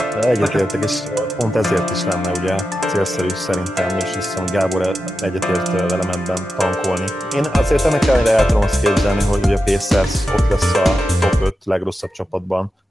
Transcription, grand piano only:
0.00 1.62 F4 medium
0.00 1.62 A4 medium
0.00 1.62 C5 medium
0.00 1.62 E5 medium
1.64 2.80 F3 medium
1.64 2.80 E4 medium
1.64 2.80 F4 medium
1.64 2.80 C5 medium
1.64 2.80 D5 medium
2.83 3.74 D4 medium
2.83 3.74 A4 medium
2.83 3.74 A#4 medium
2.83 3.74 C5 medium
3.77 5.40 F4 medium
3.77 5.40 A4 medium
3.77 5.40 C5 medium
3.77 5.40 E5 medium
5.42 6.58 F3 medium
5.42 6.58 E4 medium
5.42 6.58 F4 medium
5.42 6.58 C5 medium
5.42 6.58 D5 medium
6.60 7.52 D4 medium
6.60 7.52 A4 medium
6.60 7.52 A#4 medium
6.60 7.52 C5 medium
7.55 8.26 E4 loud
7.55 8.26 F4 loud
7.55 8.26 A4 medium
7.55 8.26 C5 loud
8.39 8.49 E4 medium
8.39 8.49 F4 medium
8.39 8.49 A4 medium
8.39 8.49 C5 loud
8.62 8.73 E4 medium
8.62 8.73 F4 medium
8.62 8.73 A4 medium
8.62 8.73 C5 medium
8.86 9.06 E4 medium
8.86 9.06 F4 medium
8.86 9.06 A4 medium
8.86 9.06 C5 loud
9.09 9.19 E4 medium
9.09 9.19 F4 medium
9.09 9.19 A4 medium
9.09 9.19 C5 medium
10.28 10.59 D4 medium
10.28 10.59 A4 medium
10.28 10.59 A#4 medium
10.28 10.59 D5 medium
10.62 10.72 D4 medium
10.62 10.72 A4 medium
10.62 10.72 A#4 medium
10.62 10.72 D5 medium
10.75 10.84 D4 medium
10.75 10.84 A4 medium
10.75 10.84 A#4 medium
10.75 10.84 C5 loud
10.86 10.95 D4 medium
10.86 10.95 A4 medium
10.86 10.95 A#4 medium
10.86 10.95 F5 medium
10.98 11.09 D4 medium
10.98 11.09 A4 medium
10.98 11.09 A#4 medium
10.98 11.09 C5 loud
11.22 11.32 D4 loud
11.22 11.32 A4 medium
11.22 11.32 A#4 medium
11.22 11.32 C5 loud

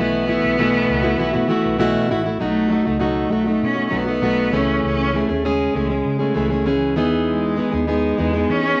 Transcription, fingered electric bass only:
0.00 0.35 B1 loud
0.44 0.81 B1 medium
0.89 1.14 C#2 medium
1.20 1.32 B1 medium
1.35 1.47 B2 medium
1.65 1.77 B1 medium
1.81 1.93 B1 medium
2.11 2.36 A1 medium
2.41 2.78 B1 medium
2.87 3.24 C#2 medium
3.32 3.57 B1 medium
3.63 3.87 B2 medium
3.92 4.17 B1 medium
4.23 4.48 B1 medium
4.53 4.78 C#2 medium
4.83 5.21 C#2 medium
5.30 5.67 D#2 medium
5.75 6.00 C#2 medium
6.05 6.30 C#3 medium
6.36 6.97 C#2 medium
6.97 7.59 E2 medium
7.73 8.10 D#2 medium
8.19 8.44 E2 medium
8.49 8.74 E3 medium

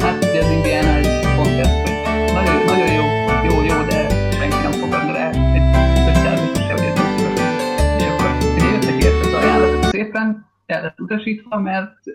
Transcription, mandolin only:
0.01 0.10 F#4 medium
0.01 0.10 D5 medium
0.01 0.11 F#5 medium
0.82 0.92 B3 medium
0.82 0.92 G4 medium
0.82 0.92 D5 medium
0.82 0.92 G5 loud
1.23 1.33 B3 medium
1.23 1.33 G4 medium
1.23 1.33 D5 loud
1.23 1.33 G5 loud
2.05 2.15 A3 medium
2.05 2.15 F#4 loud
2.05 2.15 D5 medium
2.05 2.15 F#5 loud
2.46 2.56 A3 loud
2.46 2.56 F#4 medium
2.46 2.56 D5 medium
2.46 2.56 F#5 loud
3.27 3.38 A3 medium
3.27 3.38 F#4 medium
3.27 3.38 D5 medium
3.27 3.38 F#5 loud
3.69 3.79 A3 medium
3.69 3.79 F#4 medium
3.69 3.79 D5 loud
3.69 3.79 F#5 loud
4.50 4.61 B3 medium
4.50 4.61 G4 medium
4.50 4.61 D5 medium
4.50 4.61 G5 loud
4.91 5.01 B3 medium
4.91 5.02 G4 medium
4.91 5.02 D5 medium
4.91 5.02 G5 loud
5.73 5.83 C4 medium
5.73 5.84 E4 medium
5.73 5.84 C5 loud
5.73 5.84 G5 loud
6.15 6.24 C4 medium
6.15 6.25 E4 medium
6.15 6.25 C5 loud
6.15 6.25 G5 loud
6.96 7.06 B3 medium
6.96 7.06 G4 medium
6.96 7.07 D5 loud
6.96 7.07 G5 loud
7.37 7.47 B3 loud
7.37 7.47 G4 medium
7.37 7.47 D5 loud
7.37 7.48 G5 loud
8.19 8.29 B3 medium
8.19 8.29 G4 loud
8.19 8.29 D5 loud
8.19 8.29 G5 loud
8.60 8.70 B3 medium
8.60 8.70 G4 medium
8.60 8.70 D5 medium
8.60 8.70 G5 loud
9.41 9.51 A3 medium
9.41 9.52 F#4 medium
9.41 9.52 D5 loud
9.41 9.52 F#5 loud
9.82 9.92 A3 medium
9.82 9.92 F#4 loud
9.82 9.92 D5 medium
9.82 9.92 F#5 loud

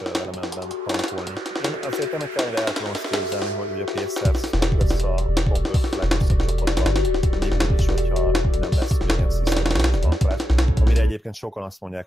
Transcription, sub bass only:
0.06 0.32 E1 loud
0.34 0.79 E1 medium
1.55 1.81 E1 loud
1.83 2.28 E1 loud
2.30 2.56 E1 loud
2.58 2.66 E1 medium
3.04 3.30 E1 loud
3.32 3.51 E1 loud
4.53 4.80 E1 loud
4.81 5.26 E1 loud
5.28 5.54 E1 loud
5.55 5.64 E1 medium
6.02 6.29 E1 loud
6.30 6.78 E1 medium
6.77 6.85 B1 medium
6.86 7.06 G1 loud
7.04 7.50 D1 medium
7.51 7.77 E1 loud
7.79 8.24 E1 loud
8.26 8.52 E1 loud
8.54 8.62 E1 medium
9.00 9.27 E1 loud
9.28 9.76 E1 loud
9.75 9.95 B1 medium
9.94 10.04 D1 loud
10.03 10.11 E2 loud
10.49 10.76 B1 loud
10.77 11.12 B1 loud

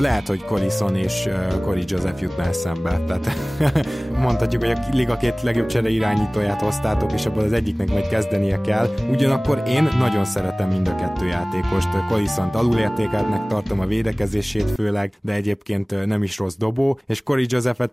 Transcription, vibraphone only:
0.43 0.57 D5 medium
0.60 1.01 C5 medium
1.06 1.78 D5 medium
2.29 2.43 C#5 medium
2.46 2.88 B4 medium
2.93 3.65 C#5 medium
4.16 4.31 F5 medium
4.33 4.62 D#5 medium
4.61 5.20 F5 medium
5.25 5.54 D#5 medium
6.03 6.17 G#5 loud
6.19 6.48 F#5 medium
6.49 7.07 G#5 loud
7.12 7.30 F#5 medium
7.91 8.48 D5 medium
8.53 8.95 C5 medium
8.99 9.28 D5 medium
9.29 9.72 E5 medium
9.76 10.34 G5 loud
10.38 10.82 F#5 medium
10.86 11.16 G#5 loud
11.18 11.61 A5 medium
11.66 12.23 A5 medium
12.27 12.70 G5 medium
12.74 13.03 A5 medium
13.06 13.48 A5 medium

